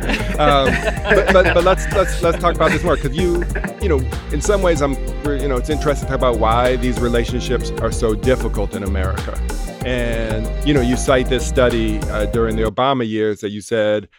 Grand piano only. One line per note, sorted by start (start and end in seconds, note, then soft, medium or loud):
0.00 0.29 F3 loud
0.00 0.29 G#3 medium
0.00 0.29 C4 medium
0.00 0.29 G4 loud
0.65 0.84 F3 medium
0.65 0.84 G#3 medium
0.65 0.84 C4 medium
0.65 0.85 G4 medium
0.97 2.14 D#3 medium
0.97 2.14 G3 medium
0.97 2.14 A#3 medium
0.97 2.14 G4 loud
2.23 2.82 D#3 medium
2.23 2.82 G#3 medium
2.23 2.82 C4 medium
2.23 2.82 F4 loud
3.18 3.37 F3 medium
3.18 3.37 A#3 medium
3.18 3.37 D4 medium
3.18 3.37 G4 medium
4.76 5.34 F3 medium
4.76 5.34 G#3 medium
4.76 5.35 C4 medium
4.76 5.35 G4 loud
5.70 5.90 F3 medium
5.70 5.90 G#3 medium
5.70 5.90 C4 medium
5.70 5.90 G4 medium
6.02 7.19 D#3 medium
6.02 7.19 G3 medium
6.02 7.19 A#3 medium
6.02 7.20 G4 loud
7.28 7.87 D#3 medium
7.28 7.87 G#3 medium
7.28 7.87 C4 medium
7.28 7.87 F4 loud
8.23 8.42 F3 medium
8.23 8.42 A#3 medium
8.23 8.42 D4 medium
8.23 8.43 G4 medium
9.81 10.40 F3 medium
9.81 10.40 G#3 medium
9.81 10.40 C4 medium
9.81 10.40 G4 loud
10.76 10.95 F3 medium
10.76 10.95 G#3 medium
10.76 10.95 C4 medium
10.76 10.95 G4 medium
11.07 12.25 D#3 medium
11.07 12.25 G3 medium
11.07 12.25 A#3 medium
11.07 12.25 G4 loud
12.34 12.68 D#3 medium
12.34 12.68 G#3 medium
12.34 12.68 C4 medium
12.34 12.68 F4 loud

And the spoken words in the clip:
um, but, but, but let's let's let's talk about this more because you you know in some ways I'm we're you know it's interesting to talk about why these relationships are so difficult in America. And you know, you cite this study uh, during the Obama years that you said